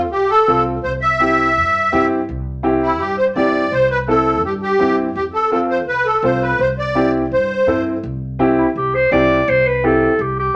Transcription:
0.00 0.11 F2 medium
0.11 0.40 C2 medium
0.11 0.30 G4 medium
0.30 0.64 A4 medium
0.47 0.77 C2 loud
0.47 0.73 C4 medium
0.47 0.73 F4 medium
0.47 0.73 A4 medium
0.84 1.59 C2 medium
0.84 0.92 C5 medium
1.02 2.06 E5 loud
1.20 1.45 C4 medium
1.20 1.45 E4 medium
1.20 1.45 G4 medium
1.57 1.85 G2 medium
1.92 2.21 G2 medium
1.92 2.17 C4 medium
1.92 2.17 E4 medium
1.92 2.17 G4 medium
2.29 3.00 C2 medium
2.63 2.89 C4 medium
2.63 2.89 E4 medium
2.63 2.89 G4 medium
2.83 3.01 E4 medium
3.00 3.29 G2 medium
3.00 3.17 G4 medium
3.18 3.26 C5 medium
3.36 3.65 G2 medium
3.36 3.61 C4 medium
3.36 3.61 E4 medium
3.36 3.61 G4 medium
3.36 3.73 D5 loud
3.72 4.44 C2 medium
3.72 3.89 C5 loud
3.91 3.99 B4 medium
4.08 4.33 C4 medium
4.08 4.33 E4 medium
4.08 4.33 A4 medium
4.08 4.42 A4 medium
4.44 4.73 G2 medium
4.44 4.53 G4 medium
4.62 4.96 G4 loud
4.79 5.08 G2 medium
4.79 5.05 C4 medium
4.79 5.05 E4 medium
4.79 5.05 G4 medium
5.15 5.87 F2 medium
5.15 5.24 G4 medium
5.34 5.50 A4 medium
5.51 5.77 C4 medium
5.51 5.77 F4 medium
5.51 5.60 A4 medium
5.51 5.77 A4 medium
5.70 5.78 C5 loud
5.87 6.16 C2 medium
5.87 6.06 B4 medium
6.06 6.22 A4 medium
6.23 6.52 C2 loud
6.23 6.49 C4 medium
6.23 6.49 F4 medium
6.23 6.49 A4 medium
6.23 6.43 C5 medium
6.42 6.60 B4 medium
6.59 7.33 C2 loud
6.59 6.68 C5 medium
6.79 7.12 D5 medium
6.95 7.21 C4 medium
6.95 7.21 E4 medium
6.95 7.21 G4 medium
7.32 7.60 G2 medium
7.32 7.83 C5 medium
7.67 7.96 G2 medium
7.67 7.93 C4 medium
7.67 7.93 E4 medium
7.67 7.93 A4 medium
8.03 8.61 C2 loud
8.39 8.65 C4 medium
8.39 8.65 E4 medium
8.39 8.65 G4 medium
8.58 8.66 E4 medium
8.76 9.04 C2 medium
8.76 8.96 G4 medium
8.95 9.12 C5 loud
9.11 9.40 C2 loud
9.11 9.36 C4 medium
9.11 9.37 E4 medium
9.11 9.37 G4 medium
9.11 9.51 D5 loud
9.48 10.05 C2 loud
9.48 9.68 C5 loud
9.67 9.87 B4 medium
9.83 10.09 C4 medium
9.83 10.09 E4 medium
9.83 10.09 G4 medium
9.83 10.23 A4 medium
10.19 10.48 C2 medium
10.19 10.38 G4 medium
10.39 10.56 G4 medium

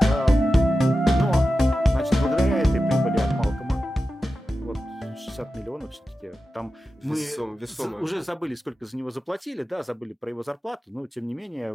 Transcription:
0.01 0.13 A1 loud
0.01 0.40 E5 loud
0.01 snare loud
0.01 closed hi-hat medium
0.28 0.39 A1 loud
0.28 0.49 A3 medium
0.28 0.49 C4 medium
0.28 0.49 D4 medium
0.28 kick medium
0.28 closed hi-hat medium
0.41 0.53 E5 medium
0.54 0.66 C2 loud
0.54 1.39 E3 medium
0.54 1.39 G3 medium
0.54 1.39 C4 medium
0.54 0.72 E4 loud
0.54 0.95 E5 loud
0.54 kick loud
0.54 closed hi-hat medium
0.80 0.92 C3 medium
0.80 0.98 G4 medium
0.80 closed hi-hat medium
0.93 1.32 F5 loud
1.07 1.18 C2 loud
1.07 1.24 G4 medium
1.07 snare loud
1.07 closed hi-hat medium
1.20 mid tom loud
1.33 1.45 C2 loud
1.33 1.51 E4 medium
1.33 1.57 E5 medium
1.33 closed hi-hat medium
1.59 1.71 C2 loud
1.59 1.68 C4 loud
1.59 closed hi-hat medium
1.72 1.90 E4 medium
1.86 1.97 C2 loud
1.86 kick loud
1.86 closed hi-hat medium
1.99 2.17 D4 medium
1.99 2.11 D5 medium
2.12 2.24 C2 loud
2.12 2.49 E5 loud
2.12 snare loud
2.12 closed hi-hat medium
2.25 2.43 C4 medium
2.38 2.50 C2 loud
2.38 2.60 G3 medium
2.38 2.60 C4 medium
2.38 2.60 E4 medium
2.38 closed hi-hat medium
2.51 2.60 D4 medium
2.51 2.64 E5 medium
2.64 2.76 C2 loud
2.64 3.50 E3 medium
2.64 3.50 G3 medium
2.64 3.50 C4 medium
2.64 2.82 E4 loud
2.64 3.05 E5 loud
2.64 kick loud
2.64 closed hi-hat medium
2.91 3.02 C3 loud
2.91 3.09 G4 medium
2.91 closed hi-hat medium
3.04 3.45 F5 loud
3.17 3.29 C2 loud
3.17 3.35 G4 medium
3.17 snare loud
3.17 closed hi-hat medium
3.30 mid tom loud
3.43 3.55 C2 loud
3.43 3.61 E4 medium
3.43 4.49 G5 loud
3.43 kick loud
3.43 closed hi-hat medium
3.70 3.81 C2 loud
3.70 3.79 C4 loud
3.70 kick loud
3.70 closed hi-hat medium
3.83 4.01 E4 medium
3.96 4.08 C2 loud
3.96 kick loud
3.96 closed hi-hat medium
4.09 4.27 D4 medium
4.22 4.34 C2 loud
4.22 snare loud
4.22 closed hi-hat medium
4.36 4.53 C4 medium
4.49 4.83 A1 loud
4.49 5.34 A3 loud
4.49 5.34 C4 medium
4.49 5.34 E4 loud
4.49 kick medium
4.49 closed hi-hat medium
4.62 4.71 D4 medium
4.75 4.93 E4 medium
4.75 5.03 G5 loud
4.75 kick loud
4.75 closed hi-hat medium
5.01 5.13 A2 loud
5.01 5.19 G4 medium
5.01 5.27 E5 loud
5.01 closed hi-hat medium
5.01 cowbell medium
5.28 5.39 A1 loud
5.28 5.46 G4 medium
5.28 5.82 E5 loud
5.28 snare loud
5.28 closed hi-hat medium
5.41 mid tom loud
5.54 5.66 A1 loud
5.54 5.72 E4 medium
5.54 closed hi-hat medium
5.80 5.92 A1 loud
5.80 5.89 C4 medium
5.80 6.09 C5 loud
5.80 closed hi-hat medium
5.94 6.11 E4 medium
6.07 6.18 A1 loud
6.07 6.35 D5 loud
6.07 kick loud
6.07 closed hi-hat medium
6.20 6.38 D4 medium
6.33 6.45 A1 loud
6.33 6.72 E5 loud
6.33 snare loud
6.33 closed hi-hat medium
6.46 6.64 C4 medium
6.59 6.71 A1 loud
6.59 6.81 A3 medium
6.59 6.81 C4 medium
6.59 6.81 E4 medium
6.59 closed hi-hat medium
6.73 6.81 D4 medium
6.73 6.85 E5 medium
6.86 6.97 A1 loud
6.86 7.71 A3 medium
6.86 7.71 C4 medium
6.86 7.03 E4 loud
6.86 7.71 E4 medium
6.86 kick loud
6.86 closed hi-hat medium
7.12 7.24 A2 loud
7.12 7.30 G4 medium
7.12 closed hi-hat medium
7.38 7.50 A1 loud
7.38 7.56 G4 medium
7.38 snare loud
7.38 closed hi-hat medium
7.51 mid tom loud
7.65 7.76 A1 loud
7.65 7.82 E4 medium
7.65 7.93 D5 medium
7.65 kick loud
7.65 closed hi-hat medium
7.65 cowbell medium
7.91 8.02 A1 loud
7.91 8.00 C4 medium
7.91 8.70 C5 medium
7.91 kick medium
7.91 high tom medium
8.04 8.22 E4 medium
8.04 high tom medium
8.17 8.29 A1 loud
8.17 mid tom medium
8.30 8.48 D4 medium
8.30 mid tom medium
8.43 8.55 A1 loud
8.43 mid tom medium
8.57 8.75 C4 medium
8.57 mid tom medium
8.70 8.81 A1 medium
8.70 8.91 A3 medium
8.70 8.91 C4 medium
8.70 8.91 E4 loud
8.70 floor tom loud
8.83 8.92 D4 medium
8.83 floor tom loud

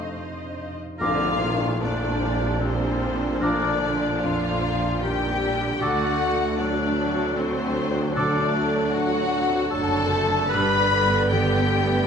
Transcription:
0.00 0.76 F2 soft
0.00 0.97 F2 soft
0.00 1.03 C3 soft
0.00 0.58 A3 soft
0.00 0.15 D4 soft
0.00 0.16 D#4 soft
0.00 1.03 F4 soft
0.00 0.77 C5 soft
0.00 0.76 D#5 soft
0.00 0.77 F5 soft
0.16 0.62 D#4 soft
0.45 0.74 D4 soft
0.75 1.02 D#4 soft
0.99 3.39 A#1 medium
0.99 5.77 A#1 medium
0.99 5.76 A#2 medium
0.99 1.38 D3 medium
0.99 1.78 A#3 medium
0.99 5.77 D4 medium
0.99 1.77 F4 medium
0.99 1.78 F4 medium
0.99 1.29 A#4 medium
0.99 5.76 D5 medium
0.99 1.78 F5 loud
0.99 1.38 D6 medium
0.99 tam-tam medium
1.28 1.71 F4 medium
1.40 1.81 D#3 medium
1.55 1.99 D4 soft
1.80 2.25 F2 soft
1.80 2.61 F3 medium
1.80 2.22 A3 medium
1.80 2.61 D4 medium
1.80 2.63 D4 medium
1.80 2.64 D5 medium
2.10 2.53 D4 soft
2.22 3.40 G3 medium
2.36 2.63 C4 soft
2.61 3.41 F3 medium
2.61 3.40 C4 medium
2.61 3.42 C4 medium
2.61 3.05 D4 soft
2.61 3.43 C5 medium
2.88 3.15 C4 soft
3.15 3.58 D4 soft
3.41 5.76 A#1 medium
3.41 4.22 D3 medium
3.41 3.80 F3 medium
3.41 4.20 D4 medium
3.41 4.21 D4 medium
3.41 3.71 A#4 medium
3.41 4.23 D5 medium
3.41 3.80 D6 medium
3.68 4.12 F4 soft
3.82 4.61 F3 medium
3.96 4.39 D4 soft
4.22 4.66 F2 soft
4.22 4.62 D3 medium
4.22 5.03 F4 medium
4.22 5.02 F4 medium
4.22 5.02 F5 medium
4.51 4.92 D4 soft
4.63 5.02 F3 medium
4.77 5.02 C4 soft
5.01 5.41 D#3 medium
5.01 5.80 G3 medium
5.01 5.44 D4 soft
5.01 5.80 G4 medium
5.01 5.81 G4 medium
5.01 5.79 G5 medium
5.28 5.54 C4 soft
5.41 5.79 D3 medium
5.55 5.81 D4 soft
5.79 8.11 D2 medium
5.79 9.72 D2 medium
5.79 6.57 D3 medium
5.79 6.56 A3 medium
5.79 10.34 D4 medium
5.79 6.60 F#4 medium
5.79 6.59 F#4 medium
5.79 10.34 A4 medium
5.79 6.09 A4 medium
5.79 6.59 F#5 loud
5.79 6.17 D6 medium
6.07 6.48 D4 soft
6.33 6.74 A3 medium
6.58 7.00 A2 medium
6.58 6.96 F#3 medium
6.58 8.12 A3 medium
6.58 7.37 D4 medium
6.58 7.38 D4 medium
6.58 7.37 D5 medium
6.86 7.27 D4 soft
6.97 7.36 F#3 medium
7.12 7.37 C4 soft
7.36 8.14 F#3 medium
7.36 7.88 C4 medium
7.36 8.14 C4 medium
7.36 7.80 D4 medium
7.36 8.16 C5 medium
7.65 7.90 C4 soft
7.91 8.32 D4 medium
8.14 10.49 D2 medium
8.14 9.68 F#3 medium
8.14 8.94 D4 medium
8.14 8.92 D4 medium
8.14 8.44 A4 medium
8.14 8.92 D5 loud
8.14 8.52 D6 medium
8.43 8.83 A3 medium
8.68 9.09 D4 medium
8.91 9.35 A2 medium
8.91 9.71 F#4 medium
8.91 9.72 F#4 medium
8.91 9.72 F#5 loud
9.20 9.61 D4 medium
9.47 9.73 C4 medium
9.71 10.52 F#1 medium
9.71 10.52 F#2 medium
9.71 10.50 D3 medium
9.71 10.11 F#3 medium
9.71 10.15 D4 medium
9.71 10.51 A4 loud
9.71 10.54 A4 medium
9.71 10.50 A5 loud
10.00 10.26 C4 medium
10.11 10.51 A3 medium
10.27 10.53 D4 medium
10.50 12.06 G1 medium
10.50 12.06 G2 medium
10.50 12.04 D3 medium
10.50 10.90 G3 medium
10.50 12.06 G3 medium
10.50 10.79 B4 medium
10.50 12.06 B4 medium
10.50 11.30 B4 medium
10.50 11.31 B4 loud
10.50 11.30 B5 loud
10.50 10.88 B5 medium
10.80 11.21 D4 medium
10.91 11.30 G3 medium
11.07 11.47 B3 medium
11.29 11.73 D3 medium
11.29 11.68 B3 medium
11.29 12.06 G4 medium
11.29 12.06 G5 loud
11.59 11.99 B3 soft
11.69 12.06 B3 medium
11.84 12.06 A3 soft

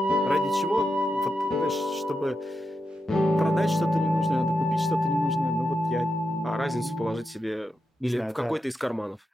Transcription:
0.00 3.10 G3 medium
0.00 2.25 B5 medium
0.10 1.49 B3 soft
0.10 0.77 D4 soft
0.10 1.52 A4 soft
0.78 1.50 D4 soft
1.51 3.12 B3 soft
1.51 3.14 D4 soft
1.51 3.15 A4 soft
3.09 7.10 A2 soft
3.09 7.12 E3 medium
3.09 7.14 G3 medium
3.09 7.09 A5 medium
3.14 7.16 C#4 medium
3.14 7.17 G4 soft

